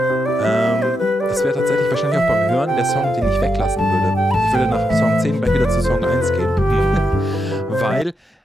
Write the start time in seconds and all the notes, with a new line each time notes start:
Already playing: C3 C5
0.09 C4 E4 G4
0.26 C4 E4 G4 D5
0.44 G3 E5
0.65 C4 E4 G4
0.82 C4 E4 G4 C5
0.98 G3 B4
1.20 G4 A4 B4 D5
1.37 G4 A4 B4
1.56 D3 B4
1.77 G4 A4 B4
1.94 G4 A4 B4 D5
2.12 F3 E5
2.31 F4 A4 C5
2.49 F4 A4 C5 F5
2.67 C3 G5
2.88 F4 A4 C5
3.04 F4 A4 C5 F5
3.22 G1 G3 D5
3.42 G4 A4 D5 F5
3.60 G4 A4 D5 G5
3.78 G2 D3 A5
4.00 G4 A4 D5
4.16 G4 A4 D5 G5
4.31 A1 A3 A5 B5
4.55 A4 B4 C5 G5
4.72 A4 B4 C5 F5
4.89 A2 E3 E5
5.10 A4 B4 C5
5.28 A4 B4 C5
5.45 F1 F3 B4
5.65 F4 A4 C5 D5
5.83 F4 A4 C5
6.01 F2 C3 C5
6.21 F4 A4 B4 C5
6.39 F4 A4 C5
6.57 G1 G3 G4
6.77 E4 G4 B4
6.96 E4 G4 B4
7.12 G2 D3
7.33 E4 G4 B4
7.51 E4 G4 B4
7.68 C3 C5
7.89 G3 E5